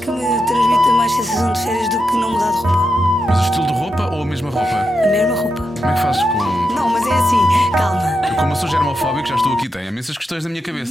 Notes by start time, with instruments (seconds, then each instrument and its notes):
Already playing: harmonium D#2 A#2
0.08 tabla tin
0.22 bansuri A5
0.39 bansuri B5
0.72 tabla tin
1.28 bansuri A5
1.34 bansuri F#5, tabla na, tabla ge
1.66 bansuri A5
1.75 bansuri A#5
1.81 bansuri A5
1.99 bansuri B5, tabla te
2.17 tabla te
2.32 bansuri A#5, tabla ke
2.49 tabla te
2.63 bansuri B5, tabla na, tabla ge
2.97 tabla ge
3.28 bansuri F#5, tabla na, tabla ge
3.93 tabla na, tabla ge
4.24 tabla ge
4.55 bansuri F#5, tabla tin
4.88 bansuri D#5
5.19 tabla tin
5.51 tabla na
5.83 bansuri F#5, tabla na, tabla ge
6.14 bansuri A5, tabla te
6.40 bansuri D6
6.46 bansuri B5, tabla te
6.64 tabla te
6.77 bansuri A#5, tabla ke
6.95 tabla te
7.03 bansuri D6
7.09 bansuri B5, tabla na, tabla ge
7.42 tabla ge
7.73 bansuri F#5, tabla na, tabla ge
8.38 tabla na, tabla ge
8.69 bansuri B5, tabla ge
8.84 bansuri A#5
9.01 bansuri A5, tabla tin
9.16 bansuri A#5
9.32 bansuri B5
9.49 bansuri A#5